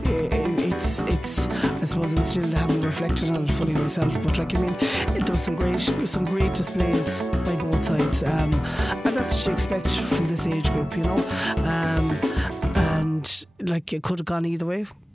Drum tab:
RD |----------------|----------------|----------------|----------------|
HH |x-xxx-x-x-x-x-xx|x-x-x-x-x-o-----|x-xxx-x-x-x-x-xx|x-xxx-x-x-x-x-xx|
SD |----o--o---ooo--|----o--o----o---|----o--o---ooo--|----o--o---ooooo|
T2 |----------------|--------------o-|----------------|----------------|
FT |----------------|---------------o|----------------|----------------|
BD |o-o---o-o-o-----|o--o---o--o-----|o-o---o-o-o-----|o--o---o--o--o-o|

RD |----------------|----------------|b---------------|
HH |x-xxx-x-x-x-x-xx|x-x-x-x-x-o-x-x-|----------------|
SD |----o--o---ooo--|----o--o---ooooo|----------------|
T2 |----------------|----------------|----------------|
FT |----------------|----------------|o---------------|
BD |o-o---o-o-o-----|o--o---o--o--o-o|o---------------|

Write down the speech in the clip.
It, it, it's, it's. I suppose, and still haven't reflected on it fully myself. But like, I mean, there was some great, some great displays by both sides, um, and that's what you expect from this age group, you know. Um, and like, it could have gone either way